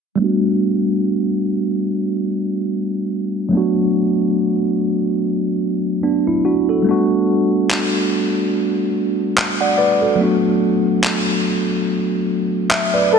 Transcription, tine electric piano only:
0, 0, Header, 1, 2, 480
1, 0, Start_track
1, 0, Key_signature, 1, "major"
1, 0, Tempo, 833333
1, 111, Time_signature, 4, 2, 24, 8
1, 7593, End_track
2, 0, Start_track
2, 0, Title_t, "Tine electric piano"
2, 0, Program_c, 0, 4
2, 89, Note_on_c, 0, 55, 70
2, 101, Note_on_c, 0, 57, 60
2, 114, Note_on_c, 0, 59, 61
2, 126, Note_on_c, 0, 62, 61
2, 138, Note_on_c, 0, 66, 71
2, 233, Control_c, 0, 64, 127
2, 1997, Note_off_c, 0, 55, 0
2, 2003, Note_off_c, 0, 57, 0
2, 2009, Note_off_c, 0, 59, 0
2, 2009, Note_on_c, 0, 54, 69
2, 2015, Note_off_c, 0, 62, 0
2, 2021, Note_off_c, 0, 66, 0
2, 2021, Note_on_c, 0, 57, 61
2, 2032, Note_on_c, 0, 59, 63
2, 2039, Control_c, 0, 64, 0
2, 2044, Note_on_c, 0, 62, 62
2, 2057, Note_on_c, 0, 66, 76
2, 2150, Control_c, 0, 64, 127
2, 3449, Note_off_c, 0, 59, 0
2, 3455, Note_off_c, 0, 62, 0
2, 3461, Note_off_c, 0, 66, 0
2, 3474, Note_on_c, 0, 62, 60
2, 3477, Note_on_c, 0, 59, 53
2, 3605, Note_off_c, 0, 62, 0
2, 3606, Note_off_c, 0, 59, 0
2, 3613, Note_on_c, 0, 64, 65
2, 3708, Note_off_c, 0, 64, 0
2, 3715, Note_on_c, 0, 66, 63
2, 3719, Note_on_c, 0, 62, 52
2, 3845, Note_off_c, 0, 66, 0
2, 3847, Note_off_c, 0, 62, 0
2, 3854, Note_on_c, 0, 69, 55
2, 3858, Note_on_c, 0, 66, 47
2, 3917, Note_off_c, 0, 54, 0
2, 3923, Note_off_c, 0, 57, 0
2, 3931, Note_on_c, 0, 55, 66
2, 3943, Note_on_c, 0, 57, 62
2, 3955, Note_on_c, 0, 59, 63
2, 3959, Control_c, 0, 64, 0
2, 3967, Note_on_c, 0, 62, 67
2, 3973, Note_off_c, 0, 66, 0
2, 3980, Note_on_c, 0, 66, 79
2, 4075, Control_c, 0, 64, 127
2, 4080, Note_off_c, 0, 69, 0
2, 5382, Note_off_c, 0, 66, 0
2, 5533, Note_on_c, 0, 78, 59
2, 5536, Note_on_c, 0, 74, 54
2, 5624, Note_off_c, 0, 74, 0
2, 5627, Note_off_c, 0, 78, 0
2, 5631, Note_on_c, 0, 74, 68
2, 5635, Note_on_c, 0, 71, 55
2, 5763, Note_off_c, 0, 74, 0
2, 5765, Note_off_c, 0, 71, 0
2, 5770, Note_on_c, 0, 69, 55
2, 5774, Note_on_c, 0, 66, 49
2, 5838, Note_off_c, 0, 55, 0
2, 5844, Note_off_c, 0, 57, 0
2, 5847, Note_on_c, 0, 54, 69
2, 5850, Note_off_c, 0, 59, 0
2, 5856, Note_off_c, 0, 62, 0
2, 5859, Note_on_c, 0, 57, 64
2, 5871, Note_on_c, 0, 59, 64
2, 5878, Control_c, 0, 64, 0
2, 5883, Note_on_c, 0, 62, 65
2, 5889, Note_off_c, 0, 66, 0
2, 5896, Note_on_c, 0, 66, 76
2, 5966, Control_c, 0, 64, 127
2, 5998, Note_off_c, 0, 69, 0
2, 7301, Note_off_c, 0, 66, 0
2, 7313, Note_on_c, 0, 76, 62
2, 7444, Note_off_c, 0, 76, 0
2, 7452, Note_on_c, 0, 74, 64
2, 7454, Note_on_c, 0, 71, 56
2, 7545, Note_off_c, 0, 71, 0
2, 7547, Note_off_c, 0, 74, 0
2, 7552, Note_on_c, 0, 71, 62
2, 7593, Note_off_c, 0, 54, 0
2, 7593, Note_off_c, 0, 57, 0
2, 7593, Note_off_c, 0, 59, 0
2, 7593, Note_off_c, 0, 62, 0
2, 7593, Note_off_c, 0, 71, 0
2, 7593, End_track
0, 0, End_of_file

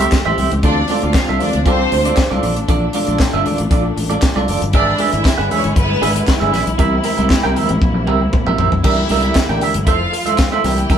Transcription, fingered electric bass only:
0, 0, Header, 1, 2, 480
1, 0, Start_track
1, 0, Tempo, 513259
1, 590, Time_signature, 4, 2, 24, 8
1, 10265, End_track
2, 0, Start_track
2, 0, Title_t, "Fingered electric bass"
2, 0, Program_c, 0, 33
2, 246, Note_on_c, 0, 33, 78
2, 325, Note_off_c, 0, 33, 0
2, 358, Note_on_c, 0, 36, 89
2, 447, Note_off_c, 0, 36, 0
2, 485, Note_on_c, 0, 37, 83
2, 564, Note_off_c, 0, 37, 0
2, 593, Note_on_c, 0, 38, 106
2, 766, Note_off_c, 0, 38, 0
2, 966, Note_on_c, 0, 38, 92
2, 1044, Note_off_c, 0, 38, 0
2, 1206, Note_on_c, 0, 36, 93
2, 1284, Note_off_c, 0, 36, 0
2, 1448, Note_on_c, 0, 38, 82
2, 1551, Note_off_c, 0, 38, 0
2, 1551, Note_on_c, 0, 36, 87
2, 1724, Note_off_c, 0, 36, 0
2, 1798, Note_on_c, 0, 38, 81
2, 1969, Note_off_c, 0, 38, 0
2, 2164, Note_on_c, 0, 36, 83
2, 2243, Note_off_c, 0, 36, 0
2, 2275, Note_on_c, 0, 34, 96
2, 2404, Note_off_c, 0, 34, 0
2, 2404, Note_on_c, 0, 33, 87
2, 2482, Note_off_c, 0, 33, 0
2, 2513, Note_on_c, 0, 34, 100
2, 2686, Note_off_c, 0, 34, 0
2, 2883, Note_on_c, 0, 34, 99
2, 2962, Note_off_c, 0, 34, 0
2, 3123, Note_on_c, 0, 31, 84
2, 3202, Note_off_c, 0, 31, 0
2, 3366, Note_on_c, 0, 33, 90
2, 3444, Note_off_c, 0, 33, 0
2, 3472, Note_on_c, 0, 34, 97
2, 3645, Note_off_c, 0, 34, 0
2, 3715, Note_on_c, 0, 33, 76
2, 3887, Note_off_c, 0, 33, 0
2, 4081, Note_on_c, 0, 36, 79
2, 4161, Note_off_c, 0, 36, 0
2, 4196, Note_on_c, 0, 30, 79
2, 4286, Note_off_c, 0, 30, 0
2, 4322, Note_on_c, 0, 31, 92
2, 4432, Note_off_c, 0, 31, 0
2, 4432, Note_on_c, 0, 32, 103
2, 4605, Note_off_c, 0, 32, 0
2, 4800, Note_on_c, 0, 32, 99
2, 4881, Note_off_c, 0, 32, 0
2, 5039, Note_on_c, 0, 31, 83
2, 5120, Note_off_c, 0, 31, 0
2, 5284, Note_on_c, 0, 32, 76
2, 5364, Note_off_c, 0, 32, 0
2, 5391, Note_on_c, 0, 31, 93
2, 5565, Note_off_c, 0, 31, 0
2, 5635, Note_on_c, 0, 32, 81
2, 5807, Note_off_c, 0, 32, 0
2, 6000, Note_on_c, 0, 31, 84
2, 6081, Note_off_c, 0, 31, 0
2, 6114, Note_on_c, 0, 34, 77
2, 6205, Note_off_c, 0, 34, 0
2, 6242, Note_on_c, 0, 35, 76
2, 6323, Note_off_c, 0, 35, 0
2, 6354, Note_on_c, 0, 36, 104
2, 6527, Note_off_c, 0, 36, 0
2, 6722, Note_on_c, 0, 36, 105
2, 6803, Note_off_c, 0, 36, 0
2, 6966, Note_on_c, 0, 36, 88
2, 7045, Note_off_c, 0, 36, 0
2, 7205, Note_on_c, 0, 33, 87
2, 7285, Note_off_c, 0, 33, 0
2, 7312, Note_on_c, 0, 34, 93
2, 7557, Note_off_c, 0, 34, 0
2, 7557, Note_on_c, 0, 36, 78
2, 7730, Note_off_c, 0, 36, 0
2, 7923, Note_on_c, 0, 34, 76
2, 8004, Note_off_c, 0, 34, 0
2, 8036, Note_on_c, 0, 34, 94
2, 8127, Note_off_c, 0, 34, 0
2, 8159, Note_on_c, 0, 35, 85
2, 8242, Note_off_c, 0, 35, 0
2, 8271, Note_on_c, 0, 36, 89
2, 8446, Note_off_c, 0, 36, 0
2, 8513, Note_on_c, 0, 36, 110
2, 8688, Note_off_c, 0, 36, 0
2, 8879, Note_on_c, 0, 33, 94
2, 8962, Note_off_c, 0, 33, 0
2, 9119, Note_on_c, 0, 31, 84
2, 9231, Note_off_c, 0, 31, 0
2, 9231, Note_on_c, 0, 29, 97
2, 9406, Note_off_c, 0, 29, 0
2, 9954, Note_on_c, 0, 36, 95
2, 10128, Note_off_c, 0, 36, 0
2, 10194, Note_on_c, 0, 36, 115
2, 10265, Note_off_c, 0, 36, 0
2, 10265, End_track
0, 0, End_of_file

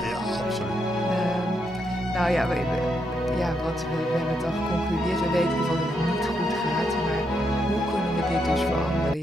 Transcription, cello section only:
0, 0, Header, 1, 2, 480
1, 0, Start_track
1, 0, Key_signature, 5, "major"
1, 0, Tempo, 952381
1, 828, Time_signature, 6, 3, 24, 8
1, 2737, Tempo, 925926
1, 4658, End_track
2, 0, Start_track
2, 0, Title_t, "Cello section"
2, 0, Program_c, 0, 48
2, 0, Note_on_c, 0, 58, 45
2, 98, Note_off_c, 0, 58, 0
2, 98, Note_on_c, 0, 56, 49
2, 826, Note_off_c, 0, 56, 0
2, 826, Note_on_c, 0, 54, 47
2, 1295, Note_off_c, 0, 54, 0
2, 1306, Note_on_c, 0, 52, 46
2, 1545, Note_on_c, 0, 51, 48
2, 1546, Note_off_c, 0, 52, 0
2, 2260, Note_off_c, 0, 51, 0
2, 2264, Note_on_c, 0, 56, 51
2, 2496, Note_off_c, 0, 56, 0
2, 2500, Note_on_c, 0, 58, 55
2, 2739, Note_off_c, 0, 58, 0
2, 2742, Note_on_c, 0, 59, 55
2, 2981, Note_off_c, 0, 59, 0
2, 2983, Note_on_c, 0, 58, 60
2, 3689, Note_off_c, 0, 58, 0
2, 3692, Note_on_c, 0, 56, 59
2, 4162, Note_off_c, 0, 56, 0
2, 4173, Note_on_c, 0, 54, 59
2, 4414, Note_off_c, 0, 54, 0
2, 4416, Note_on_c, 0, 52, 59
2, 4658, Note_off_c, 0, 52, 0
2, 4658, End_track
0, 0, End_of_file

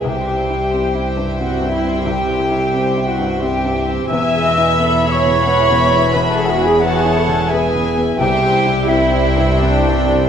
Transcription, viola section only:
0, 0, Header, 1, 2, 480
1, 0, Start_track
1, 0, Tempo, 669643
1, 32, Time_signature, 3, 2, 24, 8
1, 2433, Tempo, 684932
1, 4353, Tempo, 689655
1, 6273, Tempo, 722892
1, 7198, End_track
2, 0, Start_track
2, 0, Title_t, "Viola section"
2, 0, Program_c, 0, 48
2, 35, Note_on_c, 0, 67, 85
2, 983, Note_on_c, 0, 66, 91
2, 985, Note_off_c, 0, 67, 0
2, 1224, Note_off_c, 0, 66, 0
2, 1225, Note_on_c, 0, 64, 88
2, 1461, Note_off_c, 0, 64, 0
2, 1467, Note_on_c, 0, 67, 90
2, 2186, Note_on_c, 0, 66, 85
2, 2191, Note_off_c, 0, 67, 0
2, 2429, Note_off_c, 0, 66, 0
2, 2429, Note_on_c, 0, 67, 94
2, 2921, Note_off_c, 0, 67, 0
2, 2924, Note_on_c, 0, 76, 114
2, 3624, Note_off_c, 0, 76, 0
2, 3635, Note_on_c, 0, 73, 112
2, 4348, Note_on_c, 0, 71, 94
2, 4350, Note_off_c, 0, 73, 0
2, 4469, Note_off_c, 0, 71, 0
2, 4478, Note_on_c, 0, 69, 100
2, 4583, Note_on_c, 0, 66, 111
2, 4593, Note_off_c, 0, 69, 0
2, 4706, Note_off_c, 0, 66, 0
2, 4716, Note_on_c, 0, 68, 103
2, 4832, Note_off_c, 0, 68, 0
2, 4835, Note_on_c, 0, 66, 110
2, 4951, Note_off_c, 0, 66, 0
2, 4958, Note_on_c, 0, 68, 98
2, 5073, Note_off_c, 0, 68, 0
2, 5078, Note_on_c, 0, 69, 103
2, 5315, Note_off_c, 0, 69, 0
2, 5316, Note_on_c, 0, 68, 106
2, 5555, Note_off_c, 0, 68, 0
2, 5786, Note_on_c, 0, 67, 115
2, 6240, Note_off_c, 0, 67, 0
2, 6259, Note_on_c, 0, 64, 106
2, 6736, Note_off_c, 0, 64, 0
2, 6737, Note_on_c, 0, 62, 96
2, 7198, Note_off_c, 0, 62, 0
2, 7198, End_track
0, 0, End_of_file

